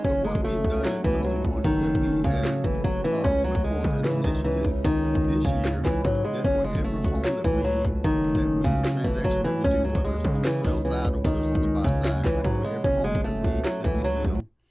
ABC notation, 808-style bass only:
X:1
M:4/4
L:1/16
Q:1/4=150
K:F#dor
V:1 name="808-style bass" clef=bass
F,,,3 F,,,3 C,,2 z2 C,,4 C,,2 | F,,,3 F,,,3 C,,2 z2 F,,,2 F,,,2 z2 | C,,3 C,,2 D,, C,4 C,,4 C,,2 | C,,3 C,,3 C,,3 D,, C,,2 G,,2 z2 |
F,,,3 F,,,3 C,,2 z2 C,,4 C,,2 | F,,,3 F,,,3 C,,2 z2 F,,,2 F,,,2 z2 | C,,3 C,,2 D,, C,4 C,,4 C,,2 | C,,3 C,,3 C,,3 D,, C,,2 G,,2 z2 |
F,,,3 F,,,3 C,,2 z2 C,,4 C,,2 |]